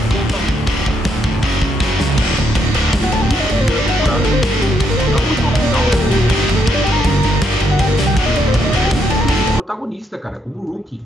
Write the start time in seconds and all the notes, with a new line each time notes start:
Already playing: A2 D3
0.11 D1 D2 A2 D3, kick
0.29 D1 D2 A2 D3, kick, snare, open hi-hat
0.48 D2 A2 D3, kick
0.67 D1 D2 A2 D3, kick, open hi-hat
0.86 D1 D2 A2 D3, kick
1.05 D1 D2 A2 D3, kick, snare, open hi-hat
1.24 F1 D2 A2 D3, kick
1.43 F#1 F#2 C#3 F#3, kick, open hi-hat
1.61 C#2 F#2 C#3 F#3, kick
1.80 F#1 F#2 C#3 F#3, kick, snare
1.99 C#2 F#2 C#3 F#3, snare
2.18 D1 D2 A2 D3 A3 D4 F#4, kick, crash
2.37 D1 D2 A2, crash
2.55 D1 D2 A2, kick, crash
2.74 D1 D2 A2 D3, crash
2.93 D1 D2 A2, kick, snare, crash
3.03 F#5
3.11 D1 D2 A2 A5, crash
3.22 G5
3.30 F#1 D2 A2 D3 F#5, kick, crash
3.40 D#5
3.50 F#1 D2 A2 D5, crash
3.61 C5
3.68 G1 G2 D3 G3 A4 A#4, kick, crash
3.79 D5
3.85 G1 G2 D3 G3 F#5, crash
3.99 D#5
4.06 G1 G2 D3 D5, kick, crash
4.15 A#4
4.24 G1 G2 D3 A4, crash
4.33 C5
4.42 G1 G2 D3 G3 A#4, kick, snare, crash
4.53 A4
4.61 G1 G2 D3 G4, crash
4.72 F#4
4.79 G1 G2 D3 G4, kick, crash
4.90 A#4
4.97 D1 G2 D3 C5, crash
5.07 A4
5.15 D#1 D#2 A#2 D#3 A#4, kick, crash
5.20 D#3 A#3 D#4 G4
5.24 D#4
5.36 D#1 D#2 A#2, crash
5.53 D#1 D#2 A#2 D#5, kick, crash
5.62 D5
5.72 D#1 D#2 A#2 D#3 C5, crash
5.81 B4
5.92 D#1 D#2 A#2 A#4, kick, snare, crash
6.01 A4
6.10 D#1 D#2 A#2 G4, crash
6.20 F#4
6.28 G1 D#2 A#2 D#3 G4, kick, crash
6.48 F#1 D#2 A#2, crash
6.55 A4
6.66 G1 G2 D3 G3 D4 G4 A#4, kick, crash
6.74 D5
6.84 G1 G2 D3 G3 G5, crash
6.92 A#5
7.00 A5
7.04 G1 G2 D3 A#5, kick, crash
7.23 G1 G2 D3, crash
7.41 G1 G2 D3 G3, kick, snare, crash
7.60 G1 G2 D3, crash
7.71 F#5
7.79 G1 G2 D3 G5, kick, crash
7.88 A#4
7.98 C2 G2 D3 D5, snare
8.07 G5
8.16 D1 D2 A2 D3 A3 F#4 F#5, kick, crash
8.26 D#5
8.35 D1 D2 A2 D5, crash
8.48 C5
8.54 D1 D2 A2 D5, kick, crash
8.64 D#5
8.73 D1 D2 A2 D3 F#5, crash
8.85 G5
8.91 D1 D2 A2 F#5, kick, snare, crash
9.02 G5
9.09 D1 D2 A2 D3 A5, crash
9.21 A#5
9.28 F#1 D2 A2 D3 A5, kick, crash
9.46 D1 D2 A2, crash